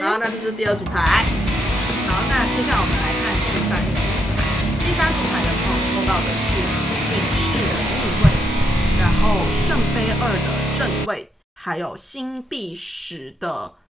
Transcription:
0.24 snare
0.66 mid tom
0.86 floor tom
1.06 C#1 C#2 G#2 C#3, kick, crash
1.27 C#1 C#2 G#2, kick
1.47 D1 D2 A2 D3, kick, crash
1.68 B1 B2 F#3 B3, kick
1.89 snare, crash
2.10 A1 A2 E3 A3, kick
2.31 B1 B2 F#3 B3, kick, crash
2.72 C#1 C#2 G#2 C#3, kick, crash
2.93 B1 B2 F#3 B3, kick
3.14 crash
3.34 C#1 C#2 G#2 C#3, kick
3.56 C#1 C#2 G#2, snare, crash
3.76 C#1 C#2 G#2, kick
3.96 G1 G2 D3 G3, kick, crash
4.18 C#1 C#2 G#2, kick
4.38 C#1 C#2 G#2 C#3, kick, crash
4.60 C#1 C#2 G#2, kick
4.80 D1 D2 A2 D3, kick, crash
5.00 B1 B2 F#3 B3, kick
5.24 snare, crash
5.43 A1 A2 E3 A3, kick
5.64 B1 B2 F#3 B3, kick, crash
6.07 D1 D2 A2 D3, kick, crash
6.48 C#1 C#2 G#2 C#3, kick, crash
6.91 D1 D2 A2 D3, snare
7.12 C#1 C#2 G#2 C#3, snare
7.23 mid tom
7.33 F#1 F#2 C#3 F#3, kick
7.54 C#1 C#2 G#2 C#3, snare
7.66 snare
7.74 C#1 C#2 G#2 C#3, snare, crash

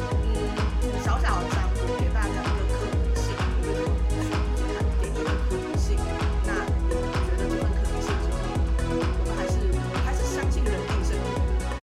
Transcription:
0.11 G#1 B3 D#4 G#4, kick, closed hi-hat
0.23 closed hi-hat
0.35 G#1 B3 D#4 G#4, open hi-hat
0.47 closed hi-hat
0.58 G#1 B3 D#4 G#4, kick, clap, closed hi-hat
0.70 closed hi-hat
0.82 G#1 B3 D#4 B4, open hi-hat
0.93 B3 D#4 G#4, closed hi-hat
1.05 G#1 A#4, kick, closed hi-hat
1.17 clap, closed hi-hat
1.28 G#1 B3 D#4 A#4, cross-stick, open hi-hat
1.40 B3 D#4 A#4, closed hi-hat
1.52 G#1 B3 D#4 F#4, kick, clap, closed hi-hat
1.64 closed hi-hat
1.75 G#1 B3 D#4 A#4, open hi-hat
1.87 B3 D#4 B4, closed hi-hat
1.99 G#1 B3 D#4 G#4, kick, closed hi-hat
2.11 closed hi-hat
2.22 G#1 B3 D#4 G#4, open hi-hat
2.34 closed hi-hat
2.46 G#1 D#4 G#4, kick, clap, closed hi-hat
2.57 closed hi-hat
2.69 G#1 B3 D#4 B4, open hi-hat
2.81 B3 D#4 G#4, closed hi-hat
2.92 G#1 B3 D#4 A#4, kick, closed hi-hat
3.04 closed hi-hat
3.16 G#1 B3 D#4 A#4, cross-stick, open hi-hat
3.28 B3 D#4 A#4, closed hi-hat
3.39 G#1 B3 D#4 F#4, kick, clap, closed hi-hat
3.51 closed hi-hat
3.63 G#1 B3 D#4 A#4, open hi-hat
3.74 B3 D#4 B4, closed hi-hat
3.86 G#1 B3 D#4 G#4, kick, closed hi-hat
3.98 closed hi-hat
4.10 G#1 B3 D#4 G#4, open hi-hat
4.22 cross-stick, closed hi-hat
4.33 G#1 B3 D#4 G#4, kick, clap, closed hi-hat
4.45 closed hi-hat
4.57 G#1 B3 D#4 B4, open hi-hat
4.68 B3 D#4 G#4, closed hi-hat
4.80 G#1 B3 D#4 A#4, kick, closed hi-hat
4.92 clap, closed hi-hat
5.04 G#1, cross-stick, open hi-hat
5.15 B3 D#4 A#4, closed hi-hat
5.27 G#1 B3 D#4 B4, kick, clap, closed hi-hat
5.39 closed hi-hat
5.50 G#1 B3 D#4 F#4, open hi-hat
5.62 closed hi-hat
5.74 E1 G#4, kick, closed hi-hat
5.86 closed hi-hat
5.97 E1 B3 E4 G#4, open hi-hat
6.09 closed hi-hat
6.21 E1 B3 E4 G#4, kick, clap, closed hi-hat
6.33 closed hi-hat
6.44 E1 B3 E4 C#5, open hi-hat
6.56 B3 E4 G#4, closed hi-hat
6.68 E1 B3 E4 B4, kick, closed hi-hat
6.79 closed hi-hat
6.91 E1 B3 E4 B4, cross-stick, open hi-hat
7.03 B3 E4 B4, closed hi-hat
7.14 E1 B3 E4 F#4, kick, clap, closed hi-hat
7.26 closed hi-hat
7.38 E1 B3 E4 B4, open hi-hat
7.50 B3 E4 C#5, closed hi-hat
7.61 E1 B3 E4 G#4, kick, closed hi-hat
7.73 closed hi-hat
7.85 E1 B3 E4 G#4, open hi-hat
7.97 closed hi-hat
8.08 E1 E4 G#4, kick, clap, closed hi-hat
8.20 closed hi-hat
8.32 E1 B3 E4 C#5, open hi-hat
8.43 B3 E4 G#4, closed hi-hat
8.55 E1 B3 E4 B4, kick, closed hi-hat
8.67 clap, closed hi-hat
8.78 E1 B3 E4 B4, cross-stick, open hi-hat
8.90 B3 E4 B4, closed hi-hat
9.02 E1 B3 E4 F#4, kick, clap, closed hi-hat
9.14 closed hi-hat
9.25 E1 B3 E4 B4, open hi-hat
9.37 B3 E4 C#5, closed hi-hat
9.49 B1 B3 C#4 F#4, kick, closed hi-hat
9.61 closed hi-hat
9.72 B1 B3 C#4 F#4, open hi-hat
9.84 closed hi-hat
9.96 B1 B3 C#4 F#4, kick, clap, closed hi-hat
10.08 closed hi-hat
10.19 B1 B3 C#4 B4, open hi-hat
10.31 B3 C#4 F#4, closed hi-hat
10.43 B1 B3 C#4 G#4, kick, closed hi-hat
10.54 closed hi-hat
10.66 B1 B3 C#4 G#4, cross-stick, open hi-hat
10.78 B3 C#4 G#4, closed hi-hat
10.89 B1 B3 C#4 E4, kick, clap, closed hi-hat
11.01 closed hi-hat
11.13 B1 B3 C#4 G#4, open hi-hat
11.24 B3 C#4 B4, closed hi-hat
11.36 B1 B3 C#4 F#4, kick, closed hi-hat
11.48 closed hi-hat
11.60 B1 B3 C#4 F#4, open hi-hat
11.72 cross-stick, closed hi-hat

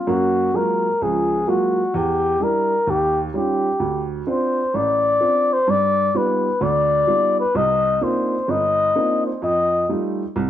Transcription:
Already playing: F4
0.07 F#2 A#3 F#4
0.54 F#3 G#3 A#3 F4 A#4
1.01 C#2 F3 G#4
1.47 F#3 G#3 A#3 F4 F#4
1.94 E2 G4
2.40 G3 D4 E4 A#4
2.87 D#2 G4
3.34 G3 C#4 D#4 F4 G4
3.80 D2
4.27 C4 D4 F4 C5
4.74 A1 D5
5.20 C4 D4 F4
5.53 C5
5.67 G2 D5
6.15 G3 B3 D#4 F4 B4
6.61 D2 D3 D5
7.07 G3 B3 D#4 F4
7.40 B4
7.55 C2 C3 D#5
8.01 A#3 C4 D4 D#4 F4 C5
8.48 G1 D#5
8.95 A#3 C4 D4 D#4 F4
9.27 C5
9.42 F2 D#5
9.89 G3 A3 D#4 F4
10.36 C2

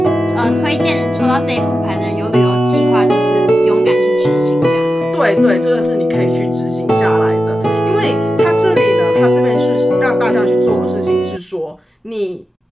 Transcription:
Already playing: E3
0.05 G#2 E4
0.43 B3
0.80 E3 E4
1.19 B3
1.56 G#2
1.95 G#4
2.33 B2 F#4
2.73 D4
3.09 F#3 G#4
3.49 A4
3.87 B4
4.25 D3
4.62 E3 B4
5.01 E4
5.37 B3
6.13 B2
6.89 A2 A4
7.64 E3 G#4
8.03 C#4
8.39 A2 A4
8.76 B4
9.15 B2 B3
9.54 D4
9.90 F#3
10.29 B3
10.67 F#2
11.07 F#4

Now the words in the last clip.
呃，推荐抽到这一副牌的人有旅游计划，就是勇敢去执行，这样吗？对对，这个是你可以去执行下来的，因为他这里呢，他这边是让大家去做的事情是说，你